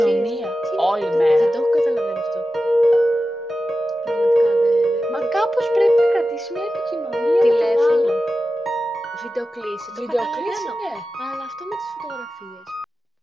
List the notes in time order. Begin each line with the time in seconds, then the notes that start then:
Already playing: A#4 C#5 D#5 F5
0.44 D#5
0.63 C#5
1.01 A#4
1.30 C#5
1.39 A#4
1.78 C#5
1.97 D#5
2.16 C#5
2.54 A#4
2.83 C#5
2.92 F#5
3.50 D#5
3.69 C#5
4.07 A#4
4.36 C#5
4.45 A#4
4.84 C#5
5.03 D#5
5.21 C#5
5.60 A#4
5.88 C#5
5.98 F5
6.55 D#5
6.75 C#5
7.13 A#4
7.41 C#5
7.51 A#4
7.89 C#5
8.08 D#5
8.27 C#5
8.66 A#5
8.95 C#6
9.04 F#6
9.61 D#6
9.80 C#6
10.18 A#5
10.47 C#6
10.57 A#5
10.95 C#6
11.14 D#6
11.33 C#6
11.72 A#5
12.00 C#6
12.10 F6
12.67 D#6